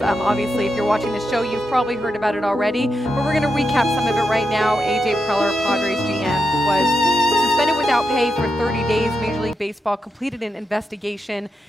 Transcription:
<<
  \new Staff \with { instrumentName = "Violin" } { \time 3/4 \key gis \minor \tempo 4 = 58 cis''4 b'4 r4 | gis''4. fis''8 e''4 | ais''4. aes''8 ais'4 | }
  \new Staff \with { instrumentName = "Grand piano" } { \time 3/4 \key gis \minor b,,16 b,16 b16 dis'16 gis'16 b'16 gis'16 b'16 gis'16 dis'16 b16 b,16 | cis,16 gis,16 b16 e'16 gis'16 b'16 gis'16 b'16 gis'16 e'16 b16 gis,16 | d,16 d16 b16 f'16 aes'16 b'16 aes'16 b'16 dis,16 ais,16 ais16 dis'16 | }
>>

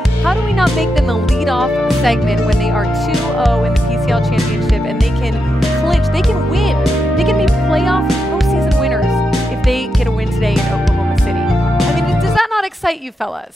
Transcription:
<<
  \new Staff \with { instrumentName = "Soft synth lead" } { \time 4/4 \key bes \major \tempo 4 = 97 r4 c''4 d''8 d''4 ees''8 | f''4 d''2~ d''8 r8 | r4 ees''4 bes'8. d''16 ees''4 | f''8. g''4 ees''16 ees''8 g''4 r8 |
r4 g''4 g''8 f''4. | }
  \new Staff \with { instrumentName = "Synth texture" } { \time 4/4 \key bes \major r1 | r1 | r1 | r1 |
r8 r32 d''2.~ d''16 r32 | }
  \new Staff \with { instrumentName = "Twelve-string acoustic guitar" } { \time 4/4 \key bes \major a'8 bes8 d'8 bes8 d'8 a'4 g'16 a'16 | a'8 bes8 d'8 bes8 d'8 a'8 d'8 a'8 | <c bes'>8 bes8 ees'8 bes8 ees'8 bes'8 ees'8 bes'8 | <c bes'>8 bes8 ees'8 bes8 ees'8 bes'8 ees'8 bes'8 |
a'8 bes8 d'8 bes8 d'8 a'8 d'8 g'16 a'16 | }
  \new Staff \with { instrumentName = "Analog synth pad" } { \time 4/4 \key bes \major <d f bes f' a'>1~ | <d f bes f' a'>1 | <g c' ees' g'>1~ | <g c' ees' g'>1 |
<d f bes f' a'>1 | }
  \new Staff \with { instrumentName = "Picked electric bass" } { \clef bass \time 4/4 \key bes \major bes,,8. bes,,8. f,4 bes,,8 c,8 a,,8 | bes,,4. bes,,4 a,,4 r8 | c,8. c,8. g,,4 c,8 d,8 bes,,8 | c,4. c,4 bes,,4 r8 |
bes,,8. bes,,8. f,4 bes,,8 c,8 a,,8 | }
  \new DrumStaff \with { instrumentName = "Drums" } \drummode { \time 4/4 <cymc bd>4 <hh sn>8 bd8 <hh bd>4 <hh sn>4 | <hh bd>4 <hh sn>8 bd8 <hh bd>4 <hh sn>8 bd8 | <hh bd>4 <hh sn>8 bd8 <hh bd>4 <hh sn>4 | <hh bd>4 <hh sn>8 bd8 <hh bd>4 <hh sn>8 bd8 |
<hh bd>4 <hh sn>8 bd8 <hh bd>4 <hh sn>4 | }
>>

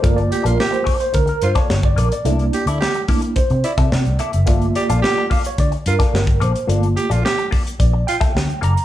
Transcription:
<<
  \new Staff \with { instrumentName = "Tine electric piano" } { \time 4/4 \key g \dorian \tempo 4 = 108 bes'16 d''8 bes'8 c''8 c''16 bes'16 bes'16 c''16 cis''8 d''16 bes'16 d''16~ | d''8. r4 r16 c''8 d''4 e''8~ | e''8 d''4 f''16 cis''16 d''8 bes'4 c''8 | r2 d''8 g''4 bes''8 | }
  \new Staff \with { instrumentName = "Tine electric piano" } { \time 4/4 \key g \dorian <a bes f'>4. r2 r8 | <a bes d' e'>8 r4 <a bes d' e'>8 r2 | <a bes f'>4. r2 r8 | <a bes f'>8 r2. r8 | }
  \new Staff \with { instrumentName = "Clean electric guitar" } { \time 4/4 \key g \dorian <bes f' a' d''>16 r8 <bes f' a' d''>16 r8 <bes f' a' d''>16 r4 <bes f' a' d''>16 r8 <bes f' a' d''>16 r16 | <bes e' a' d''>16 r8 <bes e' a' d''>16 r8 <bes e' a' d''>16 r4 <bes e' a' e''>16 r8 <bes e' a' d''>16 r16 | <bes f' a' d''>16 r8 <bes f' a' d''>16 r8 <bes f' a' d''>16 r4 <bes f' a' d''>16 r8 <bes f' a' d''>16 r16 | <bes f' a' d''>16 r8 <bes f' a' d''>16 r8 <bes f' a' d''>16 r4 <bes f' a' e''>16 r8 <bes f' a' d''>16 r16 | }
  \new Staff \with { instrumentName = "Tenor saxophone" } { \time 4/4 \key g \dorian r8 g'16 f'16 g'8 r4 f'16 r4 r16 | r8 g'16 e'16 g'8 r4 e'16 r4 r16 | r8 g'16 f'16 g'8 r4 f'16 r4 r16 | r8 g'16 f'16 g'8 r4 f'16 r4 r16 | }
  \new Staff \with { instrumentName = "Fingered electric bass" } { \clef bass \time 4/4 \key g \dorian g,,8 r16 bes,,16 r4 d,16 r16 g,16 r16 g,,8 bes,,16 r16 | c,8 r16 d,16 r4 r16 c16 r16 c16 c16 c,16 r16 fis,,16 | g,,8 r16 bes,,16 r4 d,16 r16 g,16 r16 g,,8 bes,,16 r16 | g,,8 r16 bes,,16 r4 bes,,8 r8 d,16 r16 fis,,16 r16 | }
  \new DrumStaff \with { instrumentName = "Drums" } \drummode { \time 4/4 <hh bd>16 hh16 hh16 hh16 sn16 hh16 <hho bd>16 hh16 <hh bd>16 hh16 hh16 <hh bd sn>16 sn16 bd16 hh16 hh16 | hh16 hh16 hh16 hh16 sn16 hh16 <hho bd>16 hh16 <hh bd>16 hh16 hh16 <hh bd>16 sn16 hh16 hh16 hh16 | <hh bd>16 hh16 hh16 hh16 sn8 <hho bd>16 hh16 <hh bd>16 hh16 hh16 <hh bd sn>16 sn16 <hh bd>16 hh16 hh16 | hh16 hh16 hh16 hh16 sn16 hh16 <hho bd>16 hh16 <hh bd>8 hh16 <hh bd sn>16 sn16 hh16 hh16 hh16 | }
>>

